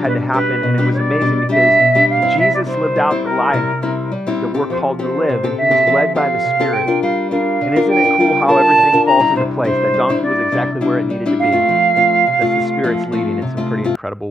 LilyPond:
<<
  \new Staff \with { instrumentName = "Flute" } { \time 4/4 \key f \major \tempo 4 = 103 b'8 b'4 d''4 e''4 f''8 | e''16 d''16 c''4 bes'4. r4 | c''8 c''4 e''4 f''4 g''8 | f''8 f''4 g''4 a''4 bes''8 |
c''8 c''4 d''4 r4 f''8~ | f''2. r4 | }
  \new Staff \with { instrumentName = "Nylon-string guitar" } { \time 4/4 \key f \major << { <g d' g'>8 <g d' g'>8 r16 <g d' g'>8. <g d' g'>16 r16 <g d' g'>8 r16 <g d' g'>8 <g c' e'>16~ | <g c' e'>8 <g c' e'>8. <g c' e'>8. <g c' e'>16 r16 <g c' e'>8 r16 <g c' e'>8 <c' g' a'>16~ | <c' g' a'>8 <c' g' a'>8. <c' g' a'>8 <c' g' a'>16 <c' g' a'>8 <c' g' a'>8. <c' g' a'>8 <d' f' bes'>16~ | <d' f' bes'>8 <d' f' bes'>8 r16 <d' f' bes'>8 <d' f' bes'>16 <d' f' bes'>8 <d' f' bes'>8. <d' f' bes'>8 <g d' e'>16~ |
<g d' e'>8 <g d' e'>8. <g d' e'>8. <g d' e'>16 r16 <g d' e'>8 r16 <g d' e'>8 <a c' f'>16~ | <a c' f'>8 <a c' f'>8 r16 <a c' f'>8. <a c' f'>16 r16 <a c' f'>8 r16 <a c' f'>8 <a c' f'>16 | } \\ { b,4 b,4 b,4 b,4 | c4 g4 c4 g4 | f4 c4 f4 c4 | g4 d4 g4 d4 |
c4 g4 c4 g4 | f4 c4 f4 c4 | } >> }
>>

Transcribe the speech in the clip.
had to happen. And it was amazing because Jesus lived out the life that we're called to live, and he was led by the Spirit. And isn't it cool how everything falls into place? That donkey was exactly where it needed to be. That's the Spirit's leading in some pretty incredible